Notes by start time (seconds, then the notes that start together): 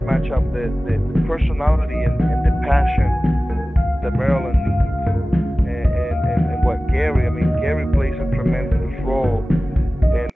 Already playing: C#3 A#3 F#4 C#5
0.11 F#1, snare, closed hi-hat
0.37 F1, kick, closed hi-hat
0.63 F#1, closed hi-hat
0.89 F#1, closed hi-hat, mid tom
1.15 F#1, snare, closed hi-hat
1.41 F#1, kick, closed hi-hat
1.67 B1 D#3 B3 F#4 D#5, kick, closed hi-hat
1.93 B1, closed hi-hat
2.06 mid tom
2.20 B1 F#5, snare, closed hi-hat
2.45 A#1, kick, closed hi-hat
2.72 B1 F#5, kick, closed hi-hat
2.98 B1 G#5, kick, closed hi-hat, mid tom
3.24 B1, snare, closed hi-hat
3.50 C#2 C#3 G#3 F4 G#5, closed hi-hat, cowbell
3.76 F5, kick, closed hi-hat
4.02 C#2 F5, closed hi-hat
4.15 mid tom
4.28 C#2 F5, snare, closed hi-hat
4.54 C#2 F5, kick, closed hi-hat
4.67 mid tom
4.80 C#2, kick, closed hi-hat
5.06 C#2, closed hi-hat, mid tom, cowbell
5.32 C#2, snare, closed hi-hat
5.59 C#2, kick, closed hi-hat
5.84 D#2 D#3 A#3 F#4 D#5, kick, closed hi-hat
6.11 D#2 F5, closed hi-hat
6.24 mid tom
6.37 D#2 F#5, snare, closed hi-hat
6.63 C#2, kick, closed hi-hat
6.89 D#2 F#5, kick, closed hi-hat
7.15 D#2 D#5, kick, closed hi-hat, mid tom
7.41 D#2, snare, closed hi-hat
7.54 mid tom
7.67 D#2, closed hi-hat
7.93 F#1 C#3 C#5, kick, closed hi-hat
8.20 F#1 C#5, closed hi-hat
8.32 mid tom
8.46 F#1, snare, closed hi-hat
8.71 F1, kick, closed hi-hat, cowbell
8.98 F#1, closed hi-hat
9.24 F#1, closed hi-hat, mid tom, cowbell
9.50 F#1, snare, closed hi-hat
9.76 F#1, kick, closed hi-hat
10.02 B1 D#3 B3 D#5, kick, closed hi-hat